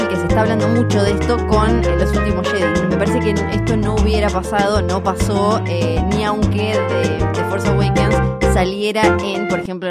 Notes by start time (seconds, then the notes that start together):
Already playing: F2
0.00 A#4 D5
0.14 F3 F4 G4, high conga, maracas
0.29 G#2 G4 C5, high bongo, low bongo, high conga, claves, maracas
0.44 D#3 D#4 D#5, high bongo, high conga, maracas
0.60 D#3 D#4 G#4 C5 D#5, high bongo, high conga, maracas
0.75 high bongo, high conga, claves, maracas
0.90 F#3 D#4 F#4 G#4, high bongo, high conga, maracas
1.05 D#2 D#3 D#4 F#4 A#4 D#5, high conga, maracas
1.21 high bongo, high conga, low conga, claves, maracas
1.36 F#3 F#4 G#4, high bongo, high conga, maracas
1.51 C#2 D#4 G#4, high bongo, low bongo, high conga, maracas
1.67 F3 F4 F5, high bongo, high conga, maracas
1.82 G#4 C5, high bongo, high conga, claves, maracas
1.99 G#3 G#4 C5, high bongo, high conga, maracas
2.13 C5 D#5, high bongo, high conga, claves, maracas
2.29 F2 G#3 G#4 C5, high bongo, high conga, maracas
2.44 G#4 C#5, high bongo, high conga, maracas
2.60 G#3 G#4 C5, high conga, maracas
2.75 E2, high bongo, low bongo, high conga, claves, maracas
2.90 E3 E4 G4 A#4 E5, high bongo, high conga, maracas
3.05 E3 E4 A4 E5, high bongo, high conga, maracas
3.21 high bongo, high conga, claves, maracas
3.36 G3 G4 A#4, high bongo, high conga, maracas
3.52 A1 E3 E4 E5, high conga, maracas
3.67 high bongo, high conga, low conga, claves, maracas
3.82 G3 G4 A4, high bongo, high conga, low conga, maracas
3.97 D2, high bongo, low bongo, high conga, maracas
4.13 F3 F4 F5, high bongo, maracas
4.28 high bongo, high conga, claves, maracas
4.43 A3 A4 C5, high bongo, high conga, maracas
4.59 high bongo, high conga, claves, maracas
4.74 F2 A3 A4 C5, high bongo, high conga, maracas
4.89 high bongo, high conga, maracas
5.04 A3 A4 C5, high conga, maracas
5.20 G#2, high bongo, low bongo, high conga, claves, maracas
5.35 F#3 F#4 F#5, high bongo, high conga, maracas
5.50 F#3 F#4 F#5, high bongo, high conga, maracas
5.66 high bongo, high conga, claves, maracas
5.81 C4 C5 D#5, high bongo, high conga, maracas
5.96 D#2 F#3 F#4 F#5, high conga, maracas
6.11 high bongo, high conga, low conga, claves, maracas
6.26 C4 C5 D#5, high bongo, high conga, maracas
6.42 G2, high bongo, low bongo, high conga, maracas
6.58 G3 G4 G5, high bongo, maracas
6.72 A4 C5, high bongo, high conga, claves, maracas
6.88 A#3 G4 A#4 D5, high bongo, high conga, maracas
7.03 high bongo, high conga, claves, maracas
7.19 G2 A#3 D#4 G4 A#4 D5, high bongo, high conga, maracas
7.34 F4 A4, high bongo, high conga, maracas
7.50 A#3 A#4 D5, high conga, maracas
7.65 C2 G4 A#4, high bongo, low bongo, high conga, claves, maracas
7.80 G3 G4 G5, high bongo, high conga, maracas
7.95 C2 G4 A#4 C5, low bongo, high conga, claves, maracas
8.11 C2 G4 A#4 C5, low bongo, high conga, claves, maracas
8.41 C2 G4 A#4 C5, low bongo, high conga, claves, maracas
9.03 F2 F4 A4 C5, low bongo, high conga, claves, maracas
9.19 high bongo, high conga, claves, maracas
9.34 F3 F4 F5, high bongo, high conga, maracas
9.49 high bongo, high conga, claves, maracas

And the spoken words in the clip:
el que se está hablando mucho de esto con eh, los últimos Jedi. Me parece que esto no hubiera pasado, no pasó, eh, ni aunque de, de Force Awakens saliera en, por ejemplo,